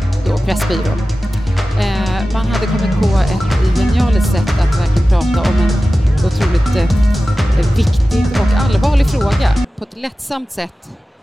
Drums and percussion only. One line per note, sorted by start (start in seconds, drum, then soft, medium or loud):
0.02 closed hi-hat soft
0.13 closed hi-hat medium
0.26 closed hi-hat soft
0.37 closed hi-hat medium
0.50 closed hi-hat soft
0.61 clap loud
0.61 closed hi-hat medium
0.74 closed hi-hat soft
0.85 closed hi-hat medium
0.98 closed hi-hat soft
1.09 closed hi-hat medium
1.23 closed hi-hat soft
1.34 closed hi-hat soft
1.47 closed hi-hat soft
1.58 clap loud
1.58 closed hi-hat medium
1.71 closed hi-hat soft
1.82 closed hi-hat medium
1.95 closed hi-hat soft
2.06 closed hi-hat medium
2.19 closed hi-hat soft
2.30 closed hi-hat medium
2.44 closed hi-hat soft
2.54 clap loud
2.54 closed hi-hat medium
2.68 closed hi-hat soft
2.79 closed hi-hat medium
2.92 closed hi-hat soft
3.03 kick loud
3.03 closed hi-hat loud
3.03 crash loud
3.03 shaker soft
3.16 closed hi-hat soft
3.16 shaker soft
3.27 open hi-hat loud
3.27 shaker medium
3.40 closed hi-hat soft
3.40 high woodblock medium
3.40 shaker soft
3.51 kick loud
3.51 clap loud
3.51 closed hi-hat loud
3.51 shaker soft
3.65 closed hi-hat soft
3.65 shaker soft
3.76 mid tom medium
3.76 open hi-hat loud
3.76 shaker medium
3.89 closed hi-hat soft
3.89 shaker soft
4.00 kick loud
4.00 closed hi-hat loud
4.00 shaker soft
4.13 closed hi-hat soft
4.24 mid tom medium
4.24 open hi-hat loud
4.24 shaker medium
4.37 closed hi-hat soft
4.37 shaker soft
4.48 kick loud
4.48 clap loud
4.48 closed hi-hat loud
4.48 shaker soft
4.61 closed hi-hat soft
4.61 shaker soft
4.72 mid tom medium
4.72 open hi-hat loud
4.72 high woodblock medium
4.72 shaker medium
4.86 closed hi-hat soft
4.86 shaker soft
4.97 kick loud
4.97 closed hi-hat medium
4.97 shaker soft
5.10 closed hi-hat soft
5.10 shaker soft
5.21 open hi-hat loud
5.21 shaker medium
5.34 kick medium
5.34 closed hi-hat soft
5.34 high woodblock medium
5.34 shaker soft
5.45 kick loud
5.45 clap loud
5.45 closed hi-hat loud
5.45 shaker soft
5.58 closed hi-hat soft
5.58 shaker soft
5.69 open hi-hat loud
5.69 shaker medium
5.82 closed hi-hat soft
5.82 shaker soft
5.93 kick loud
5.93 closed hi-hat medium
5.93 shaker soft
6.07 closed hi-hat soft
6.07 mid tom medium
6.18 mid tom medium
6.18 open hi-hat loud
6.18 shaker medium
6.31 open hi-hat medium
6.31 shaker soft
6.42 kick loud
6.42 clap loud
6.42 closed hi-hat medium
6.42 shaker soft
6.55 closed hi-hat soft
6.55 shaker soft
6.66 mid tom medium
6.66 open hi-hat loud
6.66 high woodblock medium
6.66 shaker medium
6.79 closed hi-hat soft
6.79 shaker soft
6.90 kick loud
6.90 closed hi-hat medium
6.90 shaker soft
7.03 closed hi-hat soft
7.03 shaker soft
7.14 open hi-hat loud
7.14 shaker medium
7.28 closed hi-hat soft
7.28 high woodblock medium
7.28 shaker soft
7.38 kick loud
7.38 clap loud
7.38 closed hi-hat medium
7.38 shaker soft
7.52 closed hi-hat soft
7.52 shaker soft
7.63 mid tom medium
7.63 open hi-hat loud
7.63 shaker medium
7.76 closed hi-hat soft
7.76 shaker soft
7.87 kick loud
7.87 closed hi-hat medium
7.87 shaker soft
8.00 closed hi-hat soft
8.11 mid tom medium
8.11 open hi-hat loud
8.11 shaker medium
8.24 closed hi-hat soft
8.24 shaker soft
8.35 kick loud
8.35 clap loud
8.35 closed hi-hat medium
8.35 shaker soft
8.48 closed hi-hat soft
8.48 shaker soft
8.59 mid tom loud
8.59 open hi-hat loud
8.59 high woodblock medium
8.59 shaker medium
8.73 closed hi-hat soft
8.73 shaker soft
8.84 kick loud
8.84 closed hi-hat medium
8.84 shaker soft
8.97 closed hi-hat soft
8.97 shaker soft
9.08 open hi-hat loud
9.08 shaker medium
9.21 kick medium
9.21 closed hi-hat soft
9.21 high woodblock medium
9.21 shaker soft
9.32 kick loud
9.32 clap loud
9.32 closed hi-hat medium
9.32 shaker soft
9.45 closed hi-hat soft
9.45 shaker soft
9.56 open hi-hat loud
9.56 shaker medium